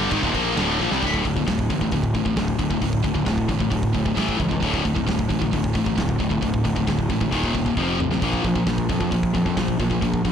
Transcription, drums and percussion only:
0.11 kick, ride
0.23 kick
0.34 kick, ride
0.57 snare, ride
0.80 snare
0.92 snare
1.02 kick, open hi-hat
1.14 kick
1.25 kick, open hi-hat
1.37 kick
1.48 kick, snare, open hi-hat
1.59 kick
1.70 kick, open hi-hat
1.81 kick
1.91 kick, open hi-hat
2.04 kick
2.15 kick, open hi-hat
2.26 kick
2.37 kick, snare, open hi-hat
2.48 kick
2.59 kick, open hi-hat
2.71 kick
2.82 kick, open hi-hat
2.93 kick
3.04 kick, open hi-hat
3.16 kick
3.26 kick, snare, open hi-hat
3.38 kick
3.49 kick, open hi-hat
3.60 kick
3.71 kick, open hi-hat
3.83 kick
3.95 kick, open hi-hat
4.06 kick
4.17 kick, snare, open hi-hat
4.29 kick
4.40 kick, open hi-hat
4.51 kick
4.63 kick, open hi-hat
4.74 kick
4.85 kick, open hi-hat
4.96 kick
5.08 kick, snare, open hi-hat
5.19 kick
5.30 kick, open hi-hat
5.42 kick
5.53 kick, open hi-hat
5.64 kick
5.75 kick, open hi-hat
5.86 kick
5.98 kick, snare, open hi-hat
6.09 kick
6.20 kick, open hi-hat
6.31 kick
6.42 kick, open hi-hat
6.54 kick
6.65 kick, open hi-hat
6.76 kick
6.88 kick, snare, open hi-hat
6.99 kick
7.10 kick, open hi-hat
7.21 kick
7.32 kick, open hi-hat
7.44 kick
7.55 kick, open hi-hat
7.66 kick
7.77 kick
8.00 mid tom
8.12 snare
8.22 kick, open hi-hat
8.33 kick
8.45 kick, open hi-hat
8.56 kick
8.67 kick, snare, open hi-hat
8.78 kick
8.89 kick, open hi-hat
9.01 kick
9.12 kick, open hi-hat
9.23 kick
9.35 kick, open hi-hat
9.46 kick
9.57 kick, snare, open hi-hat
9.68 kick
9.80 kick, open hi-hat
9.91 kick
10.02 kick, open hi-hat
10.14 kick
10.25 kick, open hi-hat

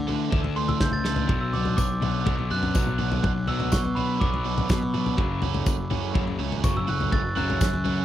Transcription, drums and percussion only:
0.09 floor tom
0.32 kick, floor tom
0.44 floor tom
0.69 floor tom, mid tom
0.80 kick, snare
0.92 mid tom
1.05 snare
1.16 floor tom
1.29 kick, floor tom
1.54 floor tom
1.65 floor tom
1.78 kick, tambourine
2.02 floor tom, mid tom
2.26 kick, floor tom
2.39 floor tom
2.63 floor tom
2.75 kick, tambourine
2.87 mid tom
2.99 mid tom
3.12 floor tom
3.23 kick, floor tom
3.47 floor tom
3.60 floor tom
3.72 kick, snare, tambourine
3.85 floor tom
3.97 floor tom
4.21 kick, floor tom
4.34 floor tom
4.58 floor tom, mid tom
4.69 kick, snare, tambourine
4.83 mid tom
4.94 mid tom
5.06 floor tom
5.18 kick, floor tom
5.42 floor tom
5.54 floor tom
5.66 kick, tambourine
5.91 floor tom, mid tom
6.15 kick, floor tom
6.28 floor tom
6.52 floor tom
6.64 kick, tambourine
6.77 mid tom
6.88 mid tom
7.00 floor tom
7.12 kick, floor tom
7.37 floor tom
7.50 floor tom
7.61 kick, snare, tambourine
7.74 floor tom
7.86 floor tom

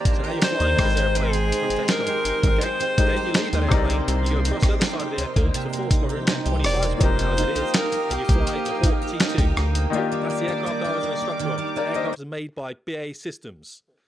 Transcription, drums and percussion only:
0.05 kick, closed hi-hat
0.42 snare, closed hi-hat
0.60 closed hi-hat
0.78 kick, cross-stick, open hi-hat
0.97 closed hi-hat
1.15 closed hi-hat
1.33 closed hi-hat
1.52 closed hi-hat
1.70 closed hi-hat
1.88 snare, closed hi-hat
2.07 closed hi-hat
2.25 closed hi-hat
2.43 kick, closed hi-hat
2.61 closed hi-hat
2.81 closed hi-hat
2.98 kick, closed hi-hat
3.34 snare, closed hi-hat
3.53 closed hi-hat
3.71 kick, cross-stick
3.90 closed hi-hat
4.08 closed hi-hat
4.26 closed hi-hat
4.45 closed hi-hat
4.63 kick, cross-stick, closed hi-hat
4.81 snare, closed hi-hat
5.00 closed hi-hat
5.18 closed hi-hat
5.36 kick, closed hi-hat
5.54 closed hi-hat
5.73 closed hi-hat
5.91 kick, closed hi-hat
6.27 snare, closed hi-hat
6.46 closed hi-hat
6.64 cross-stick, open hi-hat
6.83 closed hi-hat
7.01 kick, closed hi-hat
7.19 closed hi-hat
7.38 closed hi-hat
7.56 closed hi-hat
7.74 snare, closed hi-hat
7.92 closed hi-hat
8.11 closed hi-hat
8.29 kick, closed hi-hat
8.47 closed hi-hat
8.66 closed hi-hat
8.83 kick, closed hi-hat
9.20 snare, closed hi-hat
9.38 kick, closed hi-hat
9.57 cross-stick
9.75 closed hi-hat

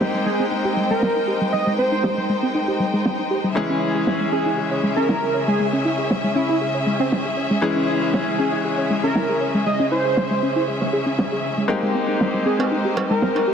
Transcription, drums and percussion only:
0.01 snare
0.26 closed hi-hat
0.77 closed hi-hat
1.03 snare
1.28 closed hi-hat
1.78 closed hi-hat
2.04 snare
2.29 closed hi-hat
2.55 closed hi-hat
2.80 closed hi-hat
3.05 snare
3.31 closed hi-hat
3.82 closed hi-hat
4.07 snare
4.33 closed hi-hat
4.58 closed hi-hat
4.84 closed hi-hat
5.09 snare
5.34 closed hi-hat
5.60 closed hi-hat
5.85 closed hi-hat
6.11 snare
6.36 closed hi-hat
6.61 closed hi-hat
6.87 closed hi-hat
7.12 snare
7.37 closed hi-hat
7.88 closed hi-hat
8.02 closed hi-hat
8.14 snare
8.39 closed hi-hat
8.64 closed hi-hat
8.90 closed hi-hat
9.03 closed hi-hat
9.15 snare, closed hi-hat
9.41 closed hi-hat
9.54 closed hi-hat
9.66 closed hi-hat
9.92 closed hi-hat
10.17 snare
10.43 closed hi-hat
10.68 closed hi-hat
10.82 snare
10.93 closed hi-hat
11.07 closed hi-hat
11.19 snare, closed hi-hat
11.32 closed hi-hat
11.44 closed hi-hat
11.58 closed hi-hat
11.95 closed hi-hat
12.09 closed hi-hat
12.21 snare, closed hi-hat
12.34 closed hi-hat
12.46 closed hi-hat
12.60 cowbell
12.97 closed hi-hat, cowbell
13.22 snare, closed hi-hat
13.36 cowbell
13.48 closed hi-hat

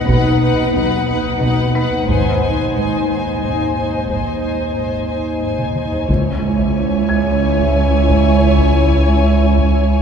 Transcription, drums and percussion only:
0.08 taiko
2.09 taiko
4.09 taiko
5.59 taiko mid
5.76 taiko mid
5.93 taiko low
6.09 taiko
6.59 taiko
7.59 taiko
8.09 taiko
8.58 taiko
9.59 taiko

